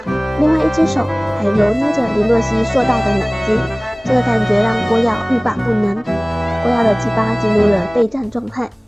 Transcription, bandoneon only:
X:1
M:4/4
L:1/16
Q:1/4=120
K:Em
V:1 name="Bandoneon"
[G,G]3 [A,A] [G,G]3 [F,F] [E,E]3 [G,G] [F,F]2 [E,E]2- | [E,E] [^D,^D] [E,E]3 [F,F] [G,G]3 [A,A] [F,F]3 [G,G] [A,A]2 | [F,F]8 [F,F]3 [G,G] [F,F]3 [^D,^D] | [E,E]12 [E,E]4 |]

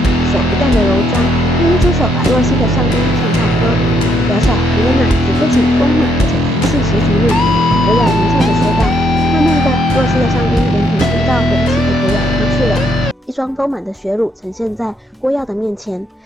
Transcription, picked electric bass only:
X:1
M:4/4
L:1/8
Q:"Swing" 1/4=55
K:Em
V:1 name="Picked electric bass" clef=bass
E,,,2 E,,,2 G,,,2 A,,,2 | E,,,2 E,,,2 G,,,2 A,,,2 | E,,,2 G,,,2 E,,,2 G,,,2 |]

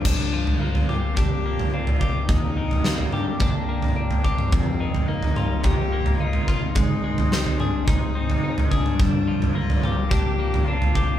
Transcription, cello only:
X:1
M:4/4
L:1/8
Q:1/4=107
K:Gm
V:1 name="Cello"
D2 F2 G2 F2 | E3 D B,3 C- | C2 E2 G2 F2 | E3 D E3 D- |
D2 F2 G2 F2 |]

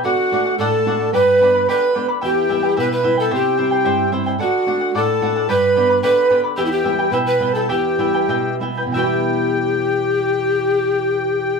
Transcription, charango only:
X:1
M:2/4
L:1/16
Q:1/4=110
K:Em
V:1 name="Charango"
[Adf]2 [Adf] [df] [Adf]2 [Adf] [df] | [GBdgb]2 [Bdgb] [Bdb] [GBdgb]2 [Bdgb] [Bdb] | [EGBeg]2 [EBeg] [EBg] [EGBeg]2 [EBeg] [EBg] | [EGceg]2 [Eceg] [Ecg] [EGceg]2 [Eceg] [Ecg] |
[Adf]2 [Adf] [df] [Adf]2 [Adf] [df] | [GBdgb]2 [Bdgb] [Bdb] [GBdgb]2 [Bdgb] [Bdb] | [EGBeg]2 [EBeg] [EBg] [EGBeg]2 [EBeg] [EBg] | [EGBeg]2 [EBeg] [EBg] [EGBeg]2 [EBeg] [EBg] |
[EGBeg]8- | [EGBeg]8 |]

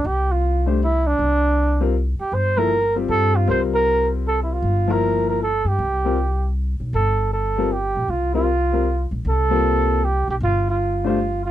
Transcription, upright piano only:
X:1
M:3/4
L:1/8
Q:"Swing" 1/4=156
K:Cmix
V:1 name="Upright piano"
z3 [A,DGc] z2 | z3 [G,CFB] z2 | z [F,B,EA] z [G,CFG]3 | [G,CFB]4- [G,CFB] z |
z [F,B,EB]3 z2 | z [G,CFB] z4 | z3 [G,CFB] z2 | z [G,CFB] z [G,CFB] z2 |
z [G,B,CF]3 z2 | z3 [A,DGc] z2 |]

